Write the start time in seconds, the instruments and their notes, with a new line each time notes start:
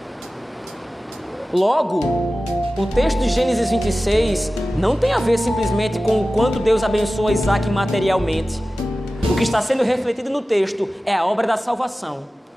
0.22 closed hi-hat
0.67 closed hi-hat
1.12 closed hi-hat
1.57 vibraphone A#5, closed hi-hat
1.87 vibraphone A5
2.01 upright bass A#1, grand piano D3 A#3 C4 A4, trombone F3, vibraphone F5, kick, ride
2.32 trombone G3, vibraphone G5
2.46 trombone F3, vibraphone F5, hi-hat pedal, ride
2.62 snare
2.76 trombone G3, vibraphone G5, snare, ride
2.91 upright bass F1, trombone A3, vibraphone A5, kick, ride
3.22 trombone F3, vibraphone F5
3.36 upright bass C2, trombone F3, vibraphone F5, hi-hat pedal, ride
3.57 trombone F3, vibraphone F5
3.66 trombone F#3, vibraphone F#5, ride
3.81 upright bass F1, kick, ride
4.02 trombone D3, vibraphone D5
4.11 trombone D#3, vibraphone D#5, kick, ride
4.27 hi-hat pedal
4.56 grand piano F3 A3 D#4 F#4, ride
4.72 upright bass A1, kick
4.88 snare
5.03 snare
5.18 trombone A#3, vibraphone A#5, snare, hi-hat pedal, ride
5.46 trombone A3, vibraphone A5, kick, ride
5.63 upright bass A#1, kick, ride
5.92 trombone F3, vibraphone F5
6.07 trombone G3, vibraphone G5, hi-hat pedal, ride
6.37 grand piano D3 A#3 C4 A4, trombone A3, vibraphone A5, ride
6.53 upright bass F1, kick, ride
6.83 ride
6.98 hi-hat pedal, ride
7.13 upright bass A#1
7.28 upright bass B1, grand piano A#2 D3 C4 A4, ride
7.43 upright bass A#1, kick, ride
7.88 grand piano D3 A#3 C4 A4, hi-hat pedal, ride
8.03 upright bass C2
8.18 upright bass A1
8.33 upright bass F1, kick, ride
8.78 grand piano D3 A#3 C4 G4, hi-hat pedal, ride
9.07 ride
9.23 upright bass A#1, grand piano D3 A#3 C4 A4, trombone A#3, vibraphone A#5, kick, snare, open hi-hat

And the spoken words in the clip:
Logo, o texto de Gênesis 26 não tem a ver simplesmente com o quanto Deus abençoa Isaac materialmente. O que está sendo refletido no texto é a obra da salvação.